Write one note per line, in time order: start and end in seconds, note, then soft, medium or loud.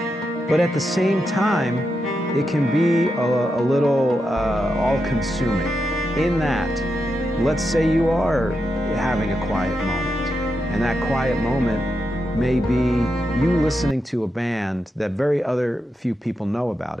0.00 0.48 D#3 medium
0.00 0.61 F3 medium
0.00 0.20 A#3 loud
0.00 0.22 A#3 loud
0.00 0.09 D#4 medium
0.09 0.20 D#4 medium
0.22 0.35 A#3 loud
0.35 0.48 D#4 medium
0.48 0.61 D#3 medium
0.48 1.27 F3 medium
0.61 0.68 F3 medium
0.74 0.86 A#3 medium
0.87 0.99 D#4 medium
1.00 1.12 D#3 medium
1.12 1.20 F3 medium
1.25 1.77 G#3 loud
1.25 1.38 A#3 medium
1.39 1.51 D#4 medium
1.52 1.64 D#3 medium
1.64 1.72 F3 medium
1.77 1.90 A#3 loud
1.90 2.03 D#4 medium
2.03 2.16 D#3 medium
2.03 2.27 G3 loud
2.16 2.24 F3 medium
2.29 2.42 A#3 loud
2.42 2.53 D#4 medium
2.55 3.29 G#3 loud
2.55 2.67 A#3 loud
2.68 2.79 D#4 medium
2.81 2.93 A#3 loud
2.94 3.05 D#4 medium
3.06 3.19 A#3 loud
3.19 3.30 D#4 medium
3.32 3.45 A#3 loud
3.46 3.57 D#4 medium
3.58 3.71 A#3 loud
3.72 3.82 D#4 medium
3.84 3.97 A#3 loud
3.97 4.08 D#4 medium
4.10 4.22 A#3 loud
4.23 4.34 D#4 medium
4.36 12.61 F1 medium
4.36 4.48 D#3 medium
4.36 5.41 G#3 loud
4.49 4.56 F3 medium
4.62 4.74 D#3 medium
4.75 4.82 C4 medium
4.88 5.00 C4 loud
5.01 5.13 D#4 medium
5.14 5.26 D#3 medium
5.26 5.34 F3 medium
5.39 5.52 D#3 medium
5.39 5.67 C4 loud
5.52 5.60 C4 medium
5.65 5.78 C4 medium
5.65 6.19 D4 loud
5.78 5.90 D#4 medium
5.91 6.03 D#3 medium
6.03 6.11 F3 medium
6.16 6.29 D#3 medium
6.16 6.45 C4 loud
6.30 6.37 C4 medium
6.42 7.48 A#3 loud
6.42 6.55 C4 loud
6.55 6.68 D#4 medium
6.68 6.81 D#3 medium
6.81 6.89 F3 medium
6.94 7.07 D#3 medium
7.07 7.15 C4 medium
7.20 7.33 C4 loud
7.33 7.46 D#4 medium
7.46 7.59 D#3 medium
7.46 8.24 G#3 medium
7.59 7.67 F3 medium
7.72 7.84 D#3 medium
7.85 7.93 C4 medium
7.98 8.10 C4 loud
8.11 8.23 D#4 medium
8.24 8.36 D#3 medium
8.37 8.45 F3 medium
8.50 8.62 D#3 medium
8.50 9.56 G#3 loud
8.63 8.70 C4 medium
8.76 8.88 C4 loud
8.89 9.01 D#4 medium
9.02 9.14 D#3 medium
9.15 9.22 F3 medium
9.28 9.40 D#3 medium
9.41 9.48 C4 medium
9.53 9.66 C4 loud
9.53 9.82 C4 loud
9.67 9.79 D#4 medium
9.80 9.92 D#3 medium
9.80 10.33 D4 loud
9.93 10.00 F3 medium
10.05 10.18 D#3 medium
10.18 10.26 C4 medium
10.31 10.43 C4 loud
10.31 10.58 C4 loud
10.44 10.56 D#4 medium
10.57 10.69 D#3 medium
10.57 11.62 A#3 loud
10.70 10.77 F3 medium
10.83 10.95 D#3 medium
10.96 11.03 C4 medium
11.09 11.21 C4 medium
11.22 11.34 D#4 medium
11.35 11.47 D#3 medium
11.48 11.55 F3 medium
11.60 11.73 D#3 medium
11.60 12.38 G#3 medium
11.73 11.81 C4 medium
11.86 11.94 D#4 medium
11.99 12.07 D#3 medium
12.12 12.19 F3 medium
12.25 12.37 D#3 medium
12.38 12.50 G#3 medium
12.51 12.63 C4 medium
12.64 13.91 A#1 medium
12.64 12.76 A#3 loud
12.64 13.69 C4 medium
12.77 12.89 D#4 medium
12.90 13.02 D#3 medium
13.03 13.10 F3 medium
13.15 13.28 D#3 medium
13.28 13.36 A#3 medium
13.41 13.54 A#3 loud
13.54 13.67 D#4 medium
13.67 13.79 D#3 medium
13.67 13.91 A#3 loud
13.80 13.87 F3 medium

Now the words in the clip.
But at the same time, it can be a, a little uh, all consuming in that, let's say you are having a quiet moment, and that quiet moment may be you listening to a band that very other few people know about.